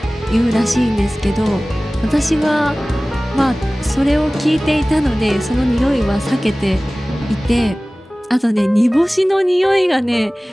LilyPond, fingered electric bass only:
\new Staff \with { instrumentName = "Fingered electric bass" } { \clef bass \time 4/4 \key e \mixolydian \tempo 4 = 125 e,,8 e,,8 e,8 fis,,8 fis,,8 fis,,8 fis,,8 gis,,8 | a,,8 a,,8 a,8 a,,8 b,,8 b,,8 b,,8 b,,8 | cis,8 cis,8 cis8 cis,8 cis,8 cis,8 cis,8 cis,8 | cis,8 cis,8 cis8 cis,8 cis,8 cis,8 cis,8 e,,8 |
r1 | }